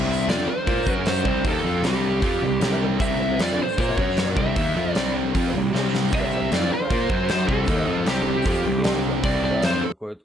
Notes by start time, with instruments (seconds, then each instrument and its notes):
Already playing: picked electric bass C2, overdriven electric guitar C3 G3 C4, lead electric guitar E5
0.28 picked electric bass F2, overdriven electric guitar F3 C4 F4, lead electric guitar D5, snare, open hi-hat
0.48 lead electric guitar C5, muted picked electric bass stroke, muted overdriven electric guitar stroke, muted distorted electric guitar stroke
0.67 picked electric bass A#2, overdriven electric guitar A#3 F4 A#4, kick, open hi-hat
0.86 picked electric bass F#2, overdriven electric guitar F#3 C#4 F#4, kick
0.95 lead electric guitar A#4
1.06 lead electric guitar C5, snare, open hi-hat
1.25 picked electric bass C2, overdriven electric guitar C3 G3 C4, kick
1.44 picked electric bass D#2, overdriven electric guitar D#3 A#3 D#4, lead electric guitar A4, kick, open hi-hat
1.64 picked electric bass F2, overdriven electric guitar F3 C4 F4
1.83 picked electric bass C2, overdriven electric guitar C3 G3 C4, lead electric guitar G4, snare, open hi-hat
2.22 picked electric bass F2, overdriven electric guitar F3 C4 F4, kick, open hi-hat
2.42 picked electric bass C2, overdriven electric guitar C3 G3
2.61 picked electric bass C2, overdriven electric guitar C3 G3 C4, snare, open hi-hat
3.00 picked electric bass C2, overdriven electric guitar C3 G3 C4, lead electric guitar E5, kick, open hi-hat
3.39 picked electric bass F2, overdriven electric guitar F3 C4 F4, lead electric guitar D5, snare, open hi-hat
3.59 muted distorted electric guitar stroke, muted picked electric bass stroke, muted overdriven electric guitar stroke
3.63 lead electric guitar C5
3.78 picked electric bass A#2, overdriven electric guitar A#3 F4 A#4, lead electric guitar C#5, kick, open hi-hat
3.97 picked electric bass F#2, overdriven electric guitar F#3 C#4 F#4, kick
4.17 lead electric guitar C#5, snare, open hi-hat
4.36 picked electric bass C2, overdriven electric guitar C3 G3 C4, lead electric guitar E5, kick
4.56 picked electric bass D#2, overdriven electric guitar D#3 A#3 D#4, kick, open hi-hat
4.76 picked electric bass F2, overdriven electric guitar F3 C4 F4
4.93 picked electric bass C2, overdriven electric guitar C3 G3 C4, lead electric guitar D5, snare, open hi-hat
5.34 picked electric bass F2, overdriven electric guitar F3 C4 F4, kick, open hi-hat
5.53 picked electric bass C2, overdriven electric guitar C3 G3
5.74 picked electric bass C2, overdriven electric guitar C3 G3 C4, snare
5.95 snare
6.12 picked electric bass C2, overdriven electric guitar C3 G3 C4, lead electric guitar E5, kick, open hi-hat
6.52 picked electric bass F2, overdriven electric guitar F3 C4 F4, lead electric guitar D5, snare, open hi-hat
6.71 lead electric guitar C5, muted distorted electric guitar stroke, muted overdriven electric guitar stroke, muted picked electric bass stroke
6.90 picked electric bass A#2, overdriven electric guitar A#3 F4 A#4, kick, open hi-hat
7.10 picked electric bass F#2, overdriven electric guitar F#3 C#4 F#4, kick
7.29 lead electric guitar C5, snare, open hi-hat
7.48 picked electric bass C2, overdriven electric guitar C3 G3 C4, lead electric guitar A4, kick
7.67 picked electric bass D#2, overdriven electric guitar D#3 A#3 D#4, kick, open hi-hat
7.86 picked electric bass F2, overdriven electric guitar F3 C4 F4
8.06 picked electric bass C2, overdriven electric guitar C3 G3 C4, lead electric guitar G4, snare, open hi-hat
8.45 picked electric bass F2, overdriven electric guitar F3 C4 F4, kick, open hi-hat
8.65 picked electric bass C2, overdriven electric guitar C3 G3
8.84 picked electric bass C2, overdriven electric guitar C3 G3 C4, snare, open hi-hat
9.24 picked electric bass C2, overdriven electric guitar C3 G3 C4, lead electric guitar D5, kick, open hi-hat
9.44 lead electric guitar D5
9.62 picked electric bass F2, overdriven electric guitar F3 C4 F4, lead electric guitar C5, snare, open hi-hat
9.82 lead electric guitar A4, muted distorted electric guitar stroke, muted picked electric bass stroke, muted overdriven electric guitar stroke